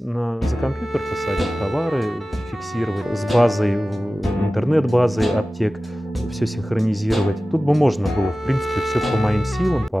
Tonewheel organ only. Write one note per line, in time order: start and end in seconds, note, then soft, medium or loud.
0.41 4.20 E3 medium
0.41 4.20 C4 medium
0.41 4.21 F#4 medium
4.24 8.02 F3 medium
4.24 8.02 B3 medium
4.24 8.02 A4 medium
8.06 9.88 E3 medium
8.06 9.88 C4 medium
8.06 9.88 F#4 medium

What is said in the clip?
на, за компьютер посадить, товары фиксировать с базой, интернет-базой аптек, все синхронизировать. Тут бы можно было, в принципе, все по моим силам, по